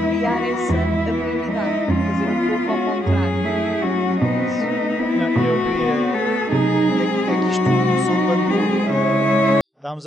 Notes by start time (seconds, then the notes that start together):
Already playing: E2 G#3 E4
0.26 E3 B3
0.31 F#4
0.68 E2 G#3 E4
0.72 E4
1.09 E3 B3
1.48 G#3 D#4 E4
1.87 F2 G#3 C#4 F4
2.26 B3 F4
2.66 G#3 C#4 F#4
3.05 F#2 F#3 C#4 G#4
3.43 A3 E4
3.81 F#3 C#4 F#4
4.21 B2 B3 C4 D#4
4.59 A3 B3
4.98 B3 C4 E4
5.35 B2 A3 B3 F#4
5.73 B3 C4
6.12 A3 B3 A4
6.50 C3 F#3 D#4 G#4
6.89 G#3 C4
7.27 F#3 D#4 F#4
7.66 C3 G#3 C4
8.06 F#3 D#4
8.47 G#3 C4 G#4
8.90 C#3 G#3 E4 C#5